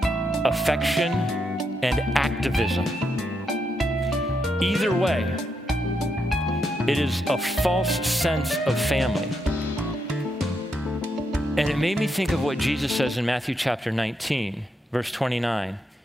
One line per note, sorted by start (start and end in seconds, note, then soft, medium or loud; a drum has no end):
0.00 0.40 A1 medium
0.00 0.52 G3 medium
0.00 0.52 B3 medium
0.00 0.52 D4 medium
0.00 0.52 E4 medium
0.00 0.26 E4 medium
0.00 kick loud
0.00 closed hi-hat medium
0.05 1.01 E5 loud
0.34 0.57 D4 medium
0.34 closed hi-hat medium
0.50 0.63 A1 medium
0.65 0.91 D2 medium
0.65 closed hi-hat medium
0.82 1.05 C#4 medium
0.97 1.64 F#5 medium
0.97 snare loud
0.97 closed hi-hat medium
1.13 1.26 A2 medium
1.13 1.74 G3 medium
1.13 1.74 B3 medium
1.13 1.74 D4 medium
1.13 1.36 E4 medium
1.13 1.74 F#4 medium
1.29 1.54 G2 medium
1.29 closed hi-hat medium
1.60 1.83 D4 medium
1.60 closed hi-hat medium
1.92 2.30 C2 medium
1.92 2.15 E4 medium
1.92 2.54 G5 medium
1.92 kick loud
1.92 closed hi-hat medium
2.07 2.17 A3 medium
2.07 2.17 A#3 medium
2.07 2.18 D4 medium
2.07 2.18 F4 medium
2.23 2.54 A3 medium
2.23 2.54 A#3 medium
2.23 2.46 D4 medium
2.23 2.54 D4 medium
2.23 2.55 F4 medium
2.23 closed hi-hat medium
2.40 2.52 C2 medium
2.54 2.80 F2 medium
2.54 3.23 A5 medium
2.54 kick medium
2.54 closed hi-hat medium
2.70 2.91 A3 medium
2.70 2.91 A#3 medium
2.70 2.94 C4 medium
2.70 2.91 D4 medium
2.70 2.91 F4 medium
2.86 snare loud
2.86 closed hi-hat medium
3.01 3.15 C3 medium
3.01 3.32 A3 medium
3.01 3.32 A#3 medium
3.01 3.32 D4 medium
3.01 3.25 E4 medium
3.01 3.33 E4 medium
3.18 3.43 G2 medium
3.18 closed hi-hat medium
3.23 3.48 G5 medium
3.48 4.30 A3 medium
3.48 4.30 A#3 medium
3.48 3.72 D4 medium
3.48 4.30 D4 medium
3.48 4.30 F4 medium
3.48 3.78 G5 medium
3.48 closed hi-hat medium
3.80 4.18 C2 medium
3.80 4.04 E4 medium
3.80 4.12 E5 loud
3.80 kick loud
3.80 closed hi-hat medium
4.12 4.35 D4 medium
4.12 4.45 D5 medium
4.12 closed hi-hat medium
4.29 4.41 C2 medium
4.44 4.69 F2 loud
4.44 4.74 A#4 medium
4.44 closed hi-hat medium
4.60 4.83 C4 medium
4.74 5.41 C5 medium
4.74 snare loud
4.74 closed hi-hat medium
4.89 5.04 C3 medium
4.89 5.50 A3 medium
4.89 5.51 A#3 medium
4.89 5.51 D4 medium
4.89 5.14 E4 medium
4.89 5.51 G4 medium
5.07 5.32 F2 medium
5.07 closed hi-hat medium
5.38 5.61 D4 medium
5.38 closed hi-hat medium
5.69 6.07 A#1 medium
5.69 5.93 D#4 medium
5.69 6.31 G5 loud
5.69 kick loud
5.69 closed hi-hat medium
5.84 5.95 G#3 medium
5.84 5.95 C4 medium
5.84 5.95 D#4 medium
5.84 5.95 G4 medium
5.99 6.30 G#3 medium
5.99 6.31 C4 medium
5.99 6.24 D4 medium
5.99 6.31 D#4 medium
5.99 6.31 G4 medium
5.99 closed hi-hat medium
6.17 6.29 A#1 medium
6.31 6.57 D#2 medium
6.31 7.27 G#5 medium
6.31 kick medium
6.31 closed hi-hat medium
6.46 6.67 G#3 medium
6.46 6.68 C4 medium
6.46 6.71 C4 medium
6.46 6.68 D#4 medium
6.46 6.68 F4 medium
6.63 snare loud
6.63 closed hi-hat medium
6.79 6.92 A#2 medium
6.79 7.09 G#3 medium
6.79 7.09 C4 medium
6.79 7.10 D#4 medium
6.79 7.03 D#4 medium
6.79 7.10 F4 medium
6.95 7.20 F2 medium
6.95 closed hi-hat medium
7.24 8.06 G#3 medium
7.24 8.06 C4 medium
7.24 7.50 D4 medium
7.24 8.06 D#4 medium
7.24 8.06 G4 medium
7.24 7.59 G5 medium
7.24 closed hi-hat medium
7.57 7.95 A#1 loud
7.57 7.81 D#4 medium
7.57 7.90 D#5 medium
7.57 kick loud
7.57 closed hi-hat medium
7.88 8.12 D4 medium
7.88 8.21 C5 medium
7.88 closed hi-hat medium
8.05 8.17 A#1 medium
8.21 8.46 D#2 medium
8.21 8.50 F5 medium
8.21 closed hi-hat medium
8.37 8.60 C4 medium
8.51 9.18 D#5 medium
8.51 snare medium
8.67 8.80 A#2 medium
8.67 9.27 G#3 medium
8.67 9.28 C4 medium
8.67 9.28 D#4 medium
8.67 8.91 D#4 medium
8.67 9.28 G#4 medium
8.67 snare medium
8.84 9.08 C#2 medium
9.00 snare medium
9.15 9.38 D4 medium
9.15 snare medium
9.31 snare medium
9.45 9.71 D2 medium
9.45 9.96 A3 medium
9.45 9.96 C4 medium
9.45 9.69 D4 medium
9.45 9.96 E4 medium
9.45 9.96 G4 medium
9.45 kick loud
9.45 crash medium
9.77 9.90 A1 medium
9.77 9.89 D4 medium
9.77 ride medium
9.94 10.05 D4 medium
10.10 10.22 D3 medium
10.10 10.32 E4 medium
10.10 10.24 A4 medium
10.10 ride medium
10.24 10.64 A3 medium
10.24 10.64 C4 medium
10.24 10.65 E4 medium
10.24 10.65 A4 medium
10.41 10.53 F#2 medium
10.41 10.71 C5 medium
10.41 snare loud
10.41 ride medium
10.56 muted slap bass stroke soft
10.72 10.97 D2 medium
10.72 ride medium
10.85 10.96 A3 medium
10.85 10.96 C4 medium
10.85 10.96 E4 medium
10.85 10.96 A4 loud
11.01 11.82 A3 medium
11.01 11.82 C4 medium
11.01 11.82 E4 medium
11.01 11.83 A4 medium
11.01 ride medium
11.18 11.29 D4 medium
11.18 muted slap bass stroke soft
11.33 11.59 D2 medium
11.33 11.56 D4 medium
11.33 kick medium
11.33 ride medium
11.65 11.78 A1 medium
11.65 11.76 D4 medium
11.65 ride medium
11.81 11.92 D4 medium
11.96 12.09 D3 medium
11.96 12.20 E4 medium
11.96 12.28 A4 medium
11.96 ride medium
12.28 12.40 F#2 medium
12.28 12.68 A3 medium
12.28 12.68 C4 medium
12.28 12.68 E4 medium
12.28 12.68 G4 medium
12.28 12.59 C5 medium
12.28 kick medium
12.28 snare loud
12.28 ride medium
12.44 muted slap bass stroke soft
12.59 12.84 D2 medium
12.59 ride medium
12.90 13.10 A3 medium
12.90 13.10 C4 medium
12.90 13.10 E4 medium
12.90 13.10 A4 loud
12.90 ride medium
13.06 13.16 D4 medium
13.06 muted slap bass stroke soft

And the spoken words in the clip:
affection and activism. Either way, it is a false sense of family. And it made me think of what Jesus says in Matthew chapter 19, verse 29.